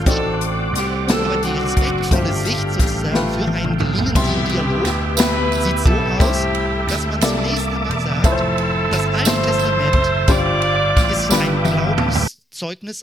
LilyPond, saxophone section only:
\new Staff \with { instrumentName = "Saxophone section" } { \time 6/8 \key c \major \tempo 4. = 59 << { a'8 r8 g'8 a'8 fis'4 | g'2 r4 | g'4. b'4 a'8 | g'4. r4. |
a'4. c''4. | d''2 r4 | } \\ { <c' fis'>4. r8 <c' d'>4 | <c' d'>2 r4 | <b e'>4. <e' g'>4. | e'4. r4. |
<c' e'>4. <e' a'>4. | f'2 r4 | } >> }